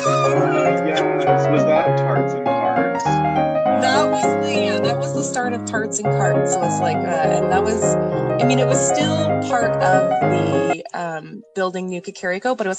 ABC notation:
X:1
M:4/4
L:1/8
Q:"Swing" 1/4=201
K:Db
V:1 name="Upright piano"
e [FAd]2 e [Adf]2 [FAd]2 | [Bdg] _f e [d=fa]3 [Adf]2 | [dfa] g [Bdf] b a f [de=g] e | [ceg] f [Ace] a [Adf]2 [Ace] c |
[FAd]6- [FAd] z | [Adf] e [FAd] g a g f d | [Ace] [GAc]3 [Ace]2 [GAc] e | [Adf] e [FAd] [ceg]2 e f d |
e d e g [Adf]2 [FAd] f |]
V:2 name="Upright piano" clef=bass
[D,F]2 [E,G]2 F,2 [E,G]2 | [D,_F]2 [=G,B,D]2 [D,=F]2 [F,A,D]2 | [B,,D]2 [F,B,D]2 [E,,=G,]2 [E,B,D]2 | [A,,C]2 [E,A,C]2 [A,,F,A,D]2 [A,,G,A,C]2 |
D,2 [F,A,D]2 A,,2 [F,A,D]2 | [D,,D,]2 [F,A,D]2 [A,,,A,,]2 [G,A,C]2 | [E,,G,]2 [F,,A,]2 [E,,G,]2 [C,,E,]2 | [D,,D,]2 [F,A,D]2 [A,,,A,,]2 [E,A,C]2 |
[D,,D,]2 [F,A,D]2 [A,,,A,,]2 [F,A,D]2 |]